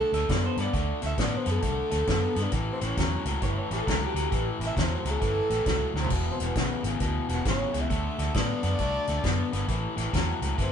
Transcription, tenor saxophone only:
0.00 0.73 A4 loud
1.06 1.20 E5 medium
1.22 1.39 D5 medium
1.37 1.50 C5 medium
1.51 2.44 A4 medium
2.43 2.55 D4 medium
2.72 2.87 C4 medium
2.85 3.28 C#4 medium
4.67 4.84 E5 medium
4.83 4.95 C5 medium
4.97 5.09 C5 medium
5.10 5.96 A4 loud
6.01 6.13 C4 medium
6.32 6.47 C4 medium
6.46 6.87 B3 loud
7.34 7.47 F#4 medium
7.49 7.82 C#5 medium
7.80 8.36 E5 medium
8.39 9.67 D5 loud
10.62 10.72 C4 medium

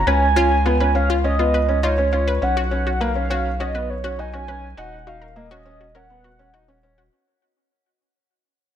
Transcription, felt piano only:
0.07 0.25 C#4 loud
0.36 0.54 C#4 medium
0.66 0.74 B3 medium
0.80 0.89 C#4 medium
0.95 1.13 C#4 medium
1.24 1.33 C#4 medium
1.39 1.57 B3 medium
1.68 1.77 C#4 medium
1.83 1.92 D#4 medium
1.98 2.07 C#4 medium
2.12 2.30 C#4 medium
2.42 2.60 C#4 medium
2.71 2.89 C#4 medium
3.01 3.10 A#3 medium
3.15 3.24 C#4 medium
3.30 3.48 C#4 medium
3.60 3.69 C#4 medium
3.74 3.92 B3 medium
4.04 4.13 C#4 medium
4.19 4.28 D#4 medium
4.34 4.43 C#4 medium
4.48 4.66 C#4 medium
4.78 4.95 D#4 loud
5.07 5.25 D#4 medium
5.36 5.45 A#3 medium
5.51 5.60 C#4 medium
5.65 5.83 C#4 medium
5.95 6.04 C#4 medium
6.10 6.28 B3 medium
6.39 6.48 C#4 medium
6.54 6.63 D#4 medium
6.69 6.77 C#4 medium
6.83 7.01 C#4 medium

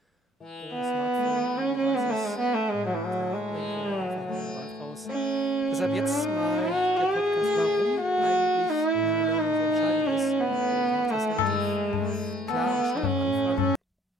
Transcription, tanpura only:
0.40 3.49 E3 soft
1.17 1.97 A3 soft
1.97 4.28 A3 soft
2.73 5.83 A2 soft
3.50 6.62 E3 medium
4.28 5.04 A3 soft
5.04 7.41 A3 soft
5.84 8.94 A2 soft
6.62 9.69 E3 soft
7.41 8.17 A3 medium
8.17 10.48 A3 medium
8.94 13.25 A2 medium
9.70 11.37 E3 soft
10.48 11.26 A3 medium
11.26 12.00 A3 soft
11.37 13.75 E3 soft
12.00 12.62 A3 soft
12.62 13.75 A3 medium
13.25 13.75 A2 medium

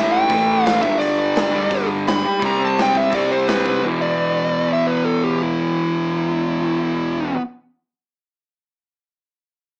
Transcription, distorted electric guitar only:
0.00 0.28 A2 medium
0.00 0.30 E3 medium
0.00 0.31 A3 medium
0.29 0.81 A2 medium
0.29 0.83 E3 medium
0.35 0.84 A3 medium
0.81 1.52 G2 medium
0.81 1.53 D3 medium
0.87 1.52 G3 medium
1.52 2.24 D3 medium
1.52 2.42 G3 medium
1.59 2.26 G2 medium
2.39 3.10 C3 medium
2.39 3.12 G3 medium
2.45 3.13 C4 medium
3.11 3.81 C3 medium
3.11 3.83 G3 medium
3.17 3.85 C4 medium
3.83 7.33 E2 medium
3.83 7.35 B2 medium
3.83 7.36 E3 medium

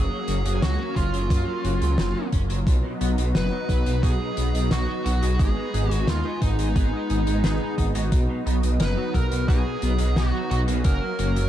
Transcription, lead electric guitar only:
0.00 0.51 G#4 loud
0.55 0.62 G#4 medium
0.62 0.96 F#4 loud
0.96 2.29 F4 medium
3.35 4.03 B4 loud
4.03 4.73 G#4 loud
4.71 5.03 F#4 loud
5.06 5.41 F#4 loud
5.40 5.93 G#4 loud
5.93 6.10 F#4 loud
6.08 6.41 F4 loud
6.42 7.74 D#4 medium
8.80 9.12 B4 loud
9.14 9.48 A#4 loud
9.48 10.19 G#4 loud
10.17 10.50 F#4 medium
10.51 10.60 F#4 medium
10.85 11.49 A#4 loud

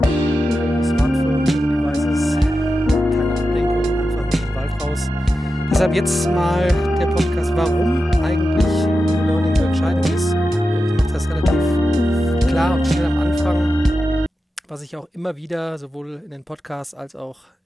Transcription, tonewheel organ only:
0.03 5.71 F4 medium
0.03 2.86 G4 medium
0.03 2.86 D5 medium
0.03 8.57 F5 medium
2.88 5.72 G#4 medium
2.88 5.72 C5 medium
5.73 11.42 D#4 medium
5.73 8.57 G4 medium
5.73 8.57 D5 medium
8.59 11.43 G#3 medium
8.59 14.26 G5 medium
8.59 11.43 A#5 medium
11.45 14.26 F4 medium
11.45 14.26 F5 medium
11.45 14.26 A#5 medium

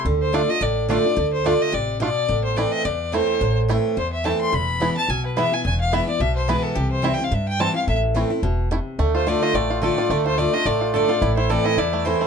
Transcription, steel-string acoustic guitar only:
0.06 0.31 D3 medium
0.32 0.48 D3 medium
0.32 0.48 A3 medium
0.32 0.48 D4 medium
0.32 0.47 F4 medium
0.48 0.62 D4 soft
0.48 0.61 F4 medium
0.61 1.15 A2 loud
0.89 1.04 D3 medium
0.89 1.04 A3 medium
0.89 1.05 D4 medium
0.89 1.03 F4 loud
1.04 1.17 D4 soft
1.04 1.16 F4 medium
1.16 1.43 D3 medium
1.44 1.72 D3 medium
1.44 1.72 A3 medium
1.44 1.72 D4 medium
1.44 1.73 F4 medium
1.72 2.00 C3 medium
2.00 2.27 B2 medium
2.28 2.82 A2 medium
2.56 2.84 E3 medium
2.56 2.84 A3 medium
2.56 2.84 C4 medium
2.56 2.85 E4 medium
2.85 3.39 E2 loud
3.12 3.39 E3 medium
3.12 3.40 A3 medium
3.12 3.40 C4 medium
3.12 3.40 E4 medium
3.41 3.95 A2 medium
3.68 3.95 E3 medium
3.68 3.96 A3 medium
3.68 3.96 C4 medium
3.68 3.97 E4 medium
3.97 4.50 E2 medium
4.24 4.51 E3 medium
4.24 4.52 A3 medium
4.24 4.52 C4 medium
4.24 4.52 E4 medium
4.52 5.06 E2 medium
4.80 4.95 E3 medium
4.80 4.96 G#3 medium
4.80 4.96 B3 medium
4.80 4.95 E4 medium
4.96 5.09 B3 medium
4.96 5.08 E4 medium
5.09 5.62 B2 medium
5.36 5.51 E3 medium
5.36 5.52 G#3 medium
5.36 5.52 B3 loud
5.36 5.51 E4 medium
5.52 5.65 B3 soft
5.52 5.64 E4 medium
5.65 6.18 E2 medium
5.92 6.07 E3 medium
5.92 6.07 G#3 medium
5.92 6.08 B3 medium
5.92 6.06 E4 loud
6.07 6.21 B3 soft
6.07 6.20 E4 medium
6.20 6.74 B2 medium
6.48 6.75 E3 medium
6.48 6.75 G#3 medium
6.48 6.75 B3 medium
6.48 6.76 E4 medium
6.75 7.29 C3 medium
7.02 7.18 E3 medium
7.02 7.18 G3 medium
7.02 7.19 C4 medium
7.02 7.17 E4 medium
7.19 7.32 C4 medium
7.19 7.31 E4 medium
7.32 7.85 G2 medium
7.59 7.74 E3 medium
7.59 7.75 G3 medium
7.59 7.75 C4 medium
7.59 7.73 E4 loud
7.74 7.88 C4 soft
7.74 7.86 E4 medium
7.88 8.41 A2 medium
8.15 8.30 E3 medium
8.15 8.30 A3 medium
8.15 8.30 C4 medium
8.15 8.29 E4 medium
8.30 8.44 C4 medium
8.30 8.43 E4 medium
8.43 8.70 B2 medium
8.71 8.98 C3 medium
8.99 9.25 D3 medium
9.27 9.53 D3 medium
9.27 9.54 A3 medium
9.27 9.54 D4 medium
9.27 9.55 F4 medium
9.55 10.08 A2 medium
9.82 9.97 D3 medium
9.82 9.97 A3 medium
9.82 9.98 D4 medium
9.82 9.96 F4 loud
9.98 10.11 D4 medium
9.98 10.10 F4 medium
10.11 10.37 D3 medium
10.38 10.53 D3 medium
10.38 10.53 A3 medium
10.38 10.54 D4 medium
10.38 10.52 F4 medium
10.54 10.67 D4 medium
10.54 10.66 F4 medium
10.66 11.20 A2 loud
10.94 11.09 D3 medium
10.94 11.09 A3 medium
10.94 11.10 D4 medium
10.94 11.07 F4 medium
11.09 11.22 D4 soft
11.09 11.21 F4 medium
11.22 11.75 A2 medium
11.49 11.76 E3 medium
11.49 11.77 A3 medium
11.49 11.77 C4 medium
11.49 11.77 E4 medium
11.78 12.27 E2 medium
12.05 12.27 E3 medium
12.05 12.27 A3 medium
12.05 12.27 C4 medium
12.05 12.27 E4 loud

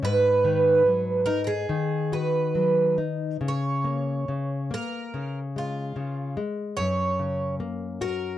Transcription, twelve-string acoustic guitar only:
0.05 1.25 B4 loud
1.26 1.41 A#4 medium
1.44 2.14 G#4 medium
1.44 1.50 A#4 medium
2.13 2.95 B4 medium
3.48 4.74 C#5 medium
4.74 5.39 A#4 medium
5.58 6.35 F4 medium
6.77 7.54 C#5 medium
8.02 8.37 A#4 medium

